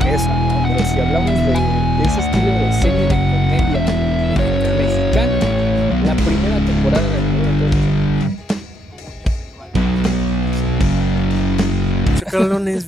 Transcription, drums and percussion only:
0.01 kick, ride
0.50 ride
0.78 snare, ride
1.27 ride
1.55 ride
2.04 kick, ride
2.33 snare, ride
2.82 kick, ride
3.10 kick, ride
3.59 kick, ride
3.87 snare, ride
4.36 kick, ride
4.51 snare
4.65 ride
5.13 kick, ride
5.41 snare, ride
5.90 high tom
6.05 snare
6.18 kick, crash
6.66 crash
6.95 snare, crash
7.44 crash
7.72 kick, crash
8.20 crash
8.49 snare, crash
8.98 crash
9.26 kick, crash
9.75 kick, crash
10.04 snare, crash
10.53 crash
10.81 kick, crash
11.30 crash
11.58 snare, crash
12.07 kick, crash

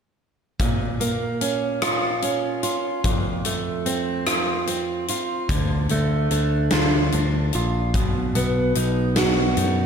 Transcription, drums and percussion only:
0.60 kick, closed hi-hat
1.01 closed hi-hat
1.41 closed hi-hat
1.82 cross-stick, closed hi-hat
2.22 closed hi-hat
2.63 closed hi-hat
3.04 kick, closed hi-hat
3.45 closed hi-hat
3.86 closed hi-hat
4.26 cross-stick, closed hi-hat
4.67 closed hi-hat
5.08 closed hi-hat
5.49 kick, closed hi-hat
5.89 closed hi-hat
6.31 closed hi-hat
6.71 snare, closed hi-hat
7.12 closed hi-hat
7.53 closed hi-hat
7.94 kick, closed hi-hat
8.35 closed hi-hat
8.75 closed hi-hat
9.16 snare, closed hi-hat
9.57 closed hi-hat

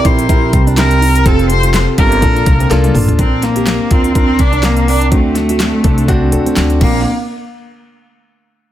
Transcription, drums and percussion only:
0.05 kick, closed hi-hat
0.19 closed hi-hat
0.29 kick, closed hi-hat
0.53 kick, closed hi-hat
0.67 closed hi-hat
0.77 snare, clap, closed hi-hat
0.91 closed hi-hat
1.02 open hi-hat
1.15 closed hi-hat
1.26 kick, closed hi-hat
1.39 closed hi-hat
1.50 closed hi-hat
1.63 closed hi-hat
1.74 snare, clap, closed hi-hat
1.98 kick, closed hi-hat
2.12 closed hi-hat
2.22 kick, closed hi-hat
2.36 closed hi-hat
2.46 kick, closed hi-hat
2.60 closed hi-hat
2.71 snare, closed hi-hat
2.84 closed hi-hat, high tom
2.95 mid tom, open hi-hat
3.08 closed hi-hat, floor tom
3.19 kick, closed hi-hat
3.42 snare, closed hi-hat
3.56 closed hi-hat
3.67 snare, clap, closed hi-hat
3.91 kick, closed hi-hat
4.04 closed hi-hat
4.15 kick, closed hi-hat
4.39 kick, closed hi-hat
4.53 closed hi-hat
4.63 snare, clap, closed hi-hat
4.77 closed hi-hat
4.88 open hi-hat
5.01 closed hi-hat
5.12 kick, closed hi-hat
5.35 snare, closed hi-hat
5.49 closed hi-hat
5.60 snare, clap, closed hi-hat
5.84 kick, closed hi-hat
5.98 closed hi-hat
6.08 kick, closed hi-hat
6.32 closed hi-hat
6.46 closed hi-hat
6.56 snare, clap, closed hi-hat
6.70 closed hi-hat
6.81 kick, crash

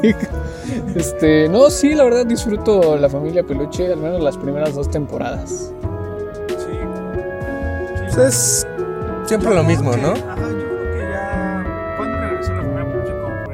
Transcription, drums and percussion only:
5.84 frame drum
6.83 frame drum
7.47 frame drum
8.12 frame drum
9.08 frame drum
9.72 frame drum
10.37 frame drum
11.32 frame drum
11.97 frame drum
12.62 frame drum
12.94 frame drum

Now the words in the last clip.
Este, no, sí, la verdad disfruto la familia Peluche, al menos las primeras dos temporadas. Sí. sí. Pues es siempre Yo lo mismo, que- ¿no? Ajá, yo creo que ya. ¿Cuándo regresó la familia Peluche? Como por